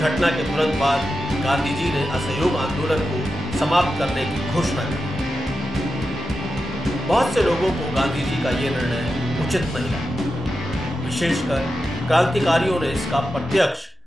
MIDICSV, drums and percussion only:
0, 0, Header, 1, 2, 480
1, 0, Start_track
1, 0, Key_signature, 1, "minor"
1, 0, Tempo, 555556
1, 640, Time_signature, 4, 2, 24, 8
1, 11751, End_track
2, 0, Start_track
2, 0, Title_t, "Drums"
2, 143, Note_on_c, 9, 51, 107
2, 152, Note_on_c, 9, 38, 109
2, 153, Note_on_c, 9, 36, 108
2, 230, Note_off_c, 9, 51, 0
2, 238, Note_off_c, 9, 38, 0
2, 239, Note_off_c, 9, 36, 0
2, 393, Note_on_c, 9, 51, 83
2, 395, Note_on_c, 9, 36, 90
2, 479, Note_off_c, 9, 51, 0
2, 482, Note_off_c, 9, 36, 0
2, 631, Note_on_c, 9, 49, 114
2, 635, Note_on_c, 9, 36, 122
2, 717, Note_off_c, 9, 49, 0
2, 721, Note_off_c, 9, 36, 0
2, 879, Note_on_c, 9, 36, 88
2, 880, Note_on_c, 9, 51, 76
2, 965, Note_off_c, 9, 36, 0
2, 966, Note_off_c, 9, 51, 0
2, 1122, Note_on_c, 9, 36, 116
2, 1122, Note_on_c, 9, 51, 101
2, 1131, Note_on_c, 9, 38, 121
2, 1208, Note_off_c, 9, 51, 0
2, 1209, Note_off_c, 9, 36, 0
2, 1217, Note_off_c, 9, 38, 0
2, 1363, Note_on_c, 9, 36, 86
2, 1365, Note_on_c, 9, 51, 78
2, 1450, Note_off_c, 9, 36, 0
2, 1452, Note_off_c, 9, 51, 0
2, 1606, Note_on_c, 9, 36, 127
2, 1608, Note_on_c, 9, 51, 101
2, 1692, Note_off_c, 9, 36, 0
2, 1694, Note_off_c, 9, 51, 0
2, 1847, Note_on_c, 9, 36, 91
2, 1850, Note_on_c, 9, 51, 66
2, 1934, Note_off_c, 9, 36, 0
2, 1937, Note_off_c, 9, 51, 0
2, 2088, Note_on_c, 9, 36, 110
2, 2089, Note_on_c, 9, 51, 101
2, 2098, Note_on_c, 9, 38, 121
2, 2175, Note_off_c, 9, 36, 0
2, 2176, Note_off_c, 9, 51, 0
2, 2185, Note_off_c, 9, 38, 0
2, 2328, Note_on_c, 9, 51, 78
2, 2329, Note_on_c, 9, 36, 92
2, 2415, Note_off_c, 9, 36, 0
2, 2415, Note_off_c, 9, 51, 0
2, 2567, Note_on_c, 9, 51, 100
2, 2570, Note_on_c, 9, 36, 115
2, 2653, Note_off_c, 9, 51, 0
2, 2657, Note_off_c, 9, 36, 0
2, 2809, Note_on_c, 9, 51, 88
2, 2811, Note_on_c, 9, 36, 97
2, 2896, Note_off_c, 9, 51, 0
2, 2897, Note_off_c, 9, 36, 0
2, 3045, Note_on_c, 9, 51, 109
2, 3049, Note_on_c, 9, 36, 115
2, 3053, Note_on_c, 9, 38, 111
2, 3131, Note_off_c, 9, 51, 0
2, 3135, Note_off_c, 9, 36, 0
2, 3140, Note_off_c, 9, 38, 0
2, 3291, Note_on_c, 9, 36, 88
2, 3292, Note_on_c, 9, 51, 84
2, 3377, Note_off_c, 9, 36, 0
2, 3378, Note_off_c, 9, 51, 0
2, 3528, Note_on_c, 9, 51, 119
2, 3529, Note_on_c, 9, 36, 123
2, 3614, Note_off_c, 9, 51, 0
2, 3616, Note_off_c, 9, 36, 0
2, 3768, Note_on_c, 9, 36, 89
2, 3769, Note_on_c, 9, 51, 80
2, 3855, Note_off_c, 9, 36, 0
2, 3855, Note_off_c, 9, 51, 0
2, 4008, Note_on_c, 9, 36, 121
2, 4008, Note_on_c, 9, 51, 120
2, 4016, Note_on_c, 9, 38, 106
2, 4094, Note_off_c, 9, 36, 0
2, 4094, Note_off_c, 9, 51, 0
2, 4103, Note_off_c, 9, 38, 0
2, 4245, Note_on_c, 9, 51, 88
2, 4246, Note_on_c, 9, 36, 91
2, 4332, Note_off_c, 9, 36, 0
2, 4332, Note_off_c, 9, 51, 0
2, 4482, Note_on_c, 9, 51, 108
2, 4484, Note_on_c, 9, 36, 121
2, 4569, Note_off_c, 9, 51, 0
2, 4571, Note_off_c, 9, 36, 0
2, 4724, Note_on_c, 9, 36, 94
2, 4726, Note_on_c, 9, 51, 82
2, 4810, Note_off_c, 9, 36, 0
2, 4812, Note_off_c, 9, 51, 0
2, 4965, Note_on_c, 9, 36, 111
2, 4970, Note_on_c, 9, 51, 111
2, 4978, Note_on_c, 9, 38, 122
2, 5051, Note_off_c, 9, 36, 0
2, 5056, Note_off_c, 9, 51, 0
2, 5065, Note_off_c, 9, 38, 0
2, 5199, Note_on_c, 9, 51, 75
2, 5202, Note_on_c, 9, 36, 94
2, 5285, Note_off_c, 9, 51, 0
2, 5288, Note_off_c, 9, 36, 0
2, 5439, Note_on_c, 9, 51, 105
2, 5440, Note_on_c, 9, 36, 127
2, 5526, Note_off_c, 9, 51, 0
2, 5527, Note_off_c, 9, 36, 0
2, 5678, Note_on_c, 9, 51, 72
2, 5680, Note_on_c, 9, 36, 88
2, 5764, Note_off_c, 9, 51, 0
2, 5767, Note_off_c, 9, 36, 0
2, 5918, Note_on_c, 9, 51, 99
2, 5919, Note_on_c, 9, 36, 116
2, 5927, Note_on_c, 9, 38, 122
2, 6004, Note_off_c, 9, 51, 0
2, 6006, Note_off_c, 9, 36, 0
2, 6013, Note_off_c, 9, 38, 0
2, 6158, Note_on_c, 9, 51, 74
2, 6159, Note_on_c, 9, 36, 88
2, 6244, Note_off_c, 9, 51, 0
2, 6246, Note_off_c, 9, 36, 0
2, 6395, Note_on_c, 9, 51, 105
2, 6398, Note_on_c, 9, 36, 125
2, 6481, Note_off_c, 9, 51, 0
2, 6485, Note_off_c, 9, 36, 0
2, 6636, Note_on_c, 9, 51, 80
2, 6639, Note_on_c, 9, 36, 101
2, 6723, Note_off_c, 9, 51, 0
2, 6725, Note_off_c, 9, 36, 0
2, 6877, Note_on_c, 9, 51, 101
2, 6881, Note_on_c, 9, 36, 119
2, 6886, Note_on_c, 9, 38, 121
2, 6964, Note_off_c, 9, 51, 0
2, 6968, Note_off_c, 9, 36, 0
2, 6972, Note_off_c, 9, 38, 0
2, 7115, Note_on_c, 9, 51, 82
2, 7121, Note_on_c, 9, 36, 86
2, 7202, Note_off_c, 9, 51, 0
2, 7207, Note_off_c, 9, 36, 0
2, 7358, Note_on_c, 9, 51, 118
2, 7361, Note_on_c, 9, 36, 124
2, 7445, Note_off_c, 9, 51, 0
2, 7448, Note_off_c, 9, 36, 0
2, 7602, Note_on_c, 9, 51, 81
2, 7603, Note_on_c, 9, 36, 89
2, 7688, Note_off_c, 9, 51, 0
2, 7689, Note_off_c, 9, 36, 0
2, 7843, Note_on_c, 9, 36, 119
2, 7853, Note_on_c, 9, 38, 63
2, 7929, Note_off_c, 9, 36, 0
2, 7940, Note_off_c, 9, 38, 0
2, 7965, Note_on_c, 9, 48, 68
2, 8052, Note_off_c, 9, 48, 0
2, 8083, Note_on_c, 9, 45, 92
2, 8170, Note_off_c, 9, 45, 0
2, 8196, Note_on_c, 9, 43, 99
2, 8283, Note_off_c, 9, 43, 0
2, 8314, Note_on_c, 9, 49, 124
2, 8314, Note_on_c, 9, 57, 62
2, 8319, Note_on_c, 9, 36, 95
2, 8401, Note_off_c, 9, 49, 0
2, 8401, Note_off_c, 9, 57, 0
2, 8405, Note_off_c, 9, 36, 0
2, 8558, Note_on_c, 9, 36, 110
2, 8644, Note_off_c, 9, 36, 0
2, 8790, Note_on_c, 9, 57, 67
2, 8798, Note_on_c, 9, 38, 116
2, 8876, Note_off_c, 9, 57, 0
2, 8885, Note_off_c, 9, 38, 0
2, 9036, Note_on_c, 9, 36, 113
2, 9123, Note_off_c, 9, 36, 0
2, 9268, Note_on_c, 9, 57, 71
2, 9275, Note_on_c, 9, 36, 120
2, 9354, Note_off_c, 9, 57, 0
2, 9361, Note_off_c, 9, 36, 0
2, 9749, Note_on_c, 9, 57, 63
2, 9758, Note_on_c, 9, 38, 110
2, 9836, Note_off_c, 9, 57, 0
2, 9844, Note_off_c, 9, 38, 0
2, 9992, Note_on_c, 9, 36, 115
2, 10078, Note_off_c, 9, 36, 0
2, 10228, Note_on_c, 9, 57, 67
2, 10231, Note_on_c, 9, 36, 114
2, 10314, Note_off_c, 9, 57, 0
2, 10317, Note_off_c, 9, 36, 0
2, 10708, Note_on_c, 9, 57, 63
2, 10717, Note_on_c, 9, 38, 120
2, 10794, Note_off_c, 9, 57, 0
2, 10803, Note_off_c, 9, 38, 0
2, 11190, Note_on_c, 9, 36, 112
2, 11191, Note_on_c, 9, 57, 72
2, 11276, Note_off_c, 9, 36, 0
2, 11277, Note_off_c, 9, 57, 0
2, 11668, Note_on_c, 9, 57, 74
2, 11677, Note_on_c, 9, 38, 120
2, 11751, Note_off_c, 9, 38, 0
2, 11751, Note_off_c, 9, 57, 0
2, 11751, End_track
0, 0, End_of_file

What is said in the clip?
घटना के तुरंत बाद गांधी जी ने असहयोग आंदोलन को समाप्त करने की घोषणा कर दी। बहुत से लोगों को गांधी जी का यह निर्णय उचित नहीं लगा। विशेषकर क्रांतिकारियों ने इसका प्रत्यक्ष